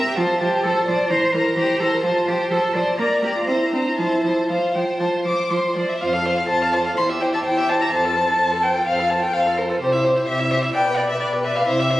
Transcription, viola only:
0.17 F3
0.41 F3
0.64 F3
0.87 F3
1.10 E3
1.34 E3
1.56 E3
1.80 E3
2.03 F3
2.27 F3
2.50 F3
2.74 F3
2.98 A#3
3.22 A#3
3.47 C4
3.73 C4
3.98 F3
4.24 F3
4.50 F3
4.75 F3
5.00 F3
5.25 F3
5.50 F3
5.76 F3
6.01 F4
6.13 A4
6.26 F4
6.38 A4
6.49 F4
6.61 A4
6.74 F4
6.86 A4
6.97 E4
7.09 G4
7.21 E4
7.33 G4
7.46 E4
7.58 G4
7.70 E4
7.82 G4
7.94 A4
8.05 F4
8.17 A4
8.29 F4
8.40 A4
8.52 F4
8.65 A4
8.76 F4
8.88 A4
9.00 F4
9.10 A4
9.22 F4
9.35 A4
9.46 F4
9.57 A4
9.70 F4
9.81 G4
9.92 E4
10.04 G4
10.15 E4
10.27 G4
10.39 E4
10.51 G4
10.62 E4
10.74 B4
10.86 G4
10.97 B4
11.09 G4
11.20 B4
11.33 G4
11.44 B4
11.55 G4
11.67 E4
11.79 G4
11.90 E4

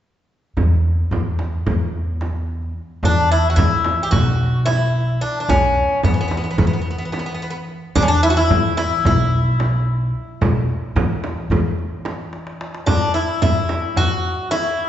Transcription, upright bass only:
0.57 E2
1.11 E2
1.67 E2
3.03 E2
3.57 E3
4.12 B1
5.48 B1
6.04 E3
6.58 E3
7.96 E2
8.50 E3
9.05 B1
10.41 B1
10.96 E3
11.50 E3

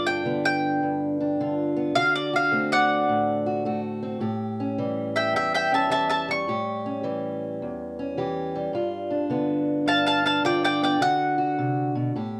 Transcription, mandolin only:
0.07 G5
0.45 G5
1.95 F5
2.15 D5
2.36 F5
2.72 D5 F#5
5.16 E5 G5
5.36 E5 G5
5.54 E5 G5
5.74 E5 A5
5.92 E5 A5
6.09 E5 A5
6.31 C#6
9.88 F5 A5
10.06 F5 A5
10.26 F5 A5
10.45 D5 G5
10.65 D5 G5
10.84 D5 G5
11.02 F#5

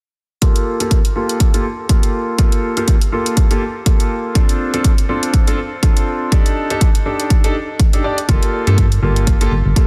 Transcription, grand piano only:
0.42 A#3 F4 G4 A4
0.80 A#3 F4 G4 A4
1.16 A#3 F4 G4 A4
1.54 A#3 F4 G4 A4
1.89 A#3 F4 G4 A4
2.39 A#3 F4 G4 A4
2.77 A#3 F4 G4 A4
3.12 A#3 F4 G4 A4
3.51 A#3 F4 G4 A4
3.86 A#3 F4 G4 A4
4.35 C4 D4 F4 A4
4.74 C4 D4 F4 A4
5.09 C4 D4 F4 A4
5.47 C4 D4 F4 A4
5.83 C4 D4 F4 A4
6.32 D4 D#4 G4 A4
6.70 D4 D#4 G4 A4
7.06 D4 D#4 G4 A4
7.44 D4 D#4 G4 A4
7.93 D4 D#4 G4 A4
8.04 D4 D#4 G4 D5
8.29 A#3 F4 G4 A4
8.67 A#3 F4 G4 A4
9.03 A#3 F4 G4 A4
9.41 A#3 F4 G4 A4
9.76 A#3 F4 G4 A4

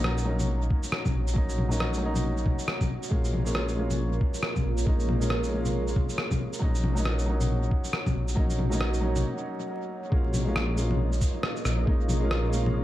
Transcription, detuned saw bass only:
Already playing: A#1
1.14 A#1
1.36 A#1
3.11 A#1
4.65 A#1
4.87 A#1
6.62 A#1
8.15 A#1
8.37 A#1
10.12 A#1
11.65 A#1
11.87 A#1

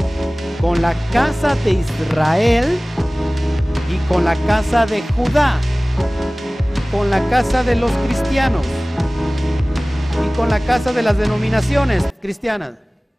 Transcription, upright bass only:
0.00 D2
0.75 A1
1.50 A1
2.99 C#2
5.25 B1
6.00 D2
6.75 A1
7.50 A1
8.63 E2
9.00 C#2
11.25 B1
12.00 D2

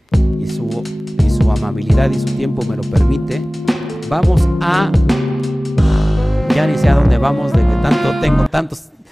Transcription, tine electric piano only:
0.12 D#3 G#3 C4
0.17 F#4
1.19 C#3 G#3 A#3
1.24 D#4
1.31 F4
1.89 C#3 G#3 A#3
1.94 F4
2.95 D#3 A3 C4
3.01 F4
3.65 F4
3.90 A4
4.25 C5
4.35 D#3 F#3 C#4
4.40 F4
4.71 D#3 F#3 C#4
4.77 D#4
5.06 C#3 A3 B3
5.12 G4
5.77 D#3 G#3 C4
5.82 F#4
6.47 D#3 G#3 C4
6.53 F#4
6.81 C3 G#3 A#3
6.86 C#3 F4
8.26 C#3 G#3 A#3
8.32 C#4

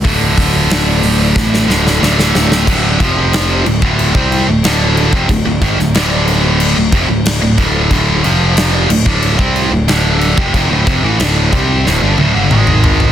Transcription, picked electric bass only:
0.05 D1
0.37 D1
0.70 D1
1.03 D1
1.36 A1
1.69 D1
2.02 D1
2.35 D1
2.67 D1
3.00 F1
3.67 D1
3.82 D1
4.15 C2
4.48 D1
4.65 D1
5.13 F1
5.29 D1
5.46 D1
5.62 G#1
5.79 D1
5.95 D1
6.77 D1
6.93 F1
7.10 D1
7.42 D1
7.58 D1
7.90 D1
8.25 F1
8.90 D1
9.06 D1
9.39 C2
9.71 D1
9.88 D1
10.37 F1
10.54 F1
10.71 D1
10.87 F1
11.03 A1
11.20 D1
11.53 C2
11.86 D1
12.02 G1
12.19 D1
12.36 G1
12.52 G#1

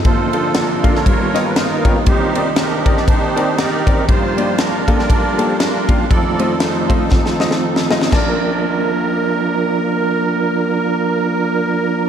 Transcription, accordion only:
0.05 F4 A4 C5
0.56 D4 F4 A#4
0.95 F4 A#4 C#5
1.46 B4
1.57 D#4 F4 A#4
2.08 D#4 G4 C5
2.57 D4 D#4 A#4
2.96 D5
3.08 D#4 G4 C5
3.58 G4 A#4 D5
4.08 F4 C5
4.59 D4 F4 A#4
4.99 F4 A#4 D5
5.48 C5
5.59 D4 F4 A#4
6.10 A4 D5
6.61 D#4 A4 C5
7.11 C4 D#4 A4
8.12 A#4

